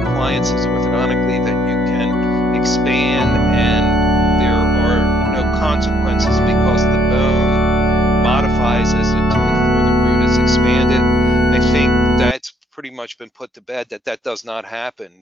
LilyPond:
<<
  \new Staff \with { instrumentName = "Pipe organ" } { \time 3/4 \key d \major \tempo 4 = 59 b'2 fis'4 | fis''2. | d''2 a'4 | \key b \phrygian fis''2. | }
  \new Staff \with { instrumentName = "Pipe organ" } { \clef bass \time 3/4 \key d \major <b,, b, fis b d'>2. | <d,, d, fis a d'>2 <cis,, cis, g a e'>4 | <d,, d, fis a fis'>2. | \key b \phrygian <dis,, dis, a b fis'>2. | }
>>